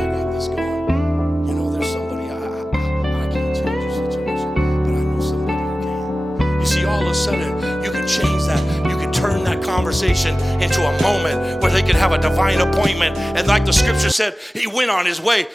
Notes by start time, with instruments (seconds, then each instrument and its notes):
Already playing: fingered electric bass E1, harmonium C3 A3 E4, upright piano A3 C4 E4
0.00 lead electric guitar F#4
0.26 upright piano A3 C4 E4
0.57 upright piano A3 C4 E4, lead electric guitar E4
0.87 fingered electric bass E2, harmonium G3, upright piano A3 C4 E4, lead electric guitar D4
1.18 upright piano A3 C4 E4
1.48 upright piano A3 C4 E4
1.79 upright piano A3 C4 E4, lead electric guitar A4
2.10 upright piano A3 C4 E4
2.42 upright piano A3 C4 E4
2.72 fingered electric bass D2, harmonium D3 C4 F#4, upright piano F#3 C4 D4, lead electric guitar C5
3.03 upright piano F#3 C4 D4, lead electric guitar D5
3.33 upright piano F#3 C4 D4, lead electric guitar C5
3.64 upright piano F#3 C4 D4, lead electric guitar B4
3.95 upright piano F#3 C4 D4
4.26 upright piano F#3 C4 D4, lead electric guitar A4
4.56 fingered electric bass D2, upright piano F#3 C4 D4, lead electric guitar F#4
4.87 upright piano F#3 C4 D4
5.17 upright piano F#3 C4 D4
5.47 upright piano F#3 C4 D4, lead electric guitar A4
5.78 upright piano F#3 C4 D4
6.08 upright piano F#3 C4 D4
6.39 fingered electric bass D2, harmonium B2, upright piano F#3 B3 D4, lead electric guitar B4
6.68 upright piano F#3 B3 D4, lead electric guitar C5
6.99 upright piano F#3 B3 D4, lead electric guitar B4
7.30 upright piano F#3 B3 D4, lead electric guitar A4
7.61 upright piano F#3 B3 D4, lead electric guitar B4
7.93 upright piano F#3 B3 D4, lead electric guitar C5
8.22 fingered electric bass D2, upright piano F#3 B3 D4, harmonium E4, lead electric guitar D5, snare
8.53 upright piano F#3 B3 D4, snare
8.70 high tom
8.84 upright piano F#3 B3 D4, lead electric guitar F#4, high tom
9.15 upright piano F#3 B3 D4, mid tom
9.31 mid tom
9.46 upright piano B3 D4, mid tom
9.77 upright piano F#3 B3 D4, floor tom
9.93 floor tom
10.07 fingered electric bass F#1, harmonium C3 A3 F#4, upright piano A3 C4 F#4, lead electric guitar A4, kick, crash
10.39 upright piano A3 C4 F#4, closed hi-hat
10.69 upright piano A3 C4 F#4, lead electric guitar C5, snare, closed hi-hat
10.99 upright piano A3 C4 F#4, lead electric guitar B4, snare, closed hi-hat
11.31 upright piano A3 C4 F#4, closed hi-hat
11.61 fingered electric bass F#1, upright piano A3 C4 F#4, lead electric guitar A4, closed hi-hat
11.92 fingered electric bass E1, harmonium D3 G3 E4, upright piano G3 D4 E4, lead electric guitar B4, kick, closed hi-hat
12.23 upright piano G3 D4 E4, closed hi-hat
12.53 upright piano G3 D4 E4, lead electric guitar G4, closed hi-hat
12.84 upright piano G3 D4 E4, snare, closed hi-hat
13.15 upright piano G3 D4 E4, closed hi-hat
13.45 fingered electric bass C2, upright piano G3 D4 E4, closed hi-hat
13.76 fingered electric bass D2, harmonium C4 F#4, upright piano C4 D4 F#4, lead electric guitar C5, kick, closed hi-hat
14.07 upright piano C4 D4 F#4, closed hi-hat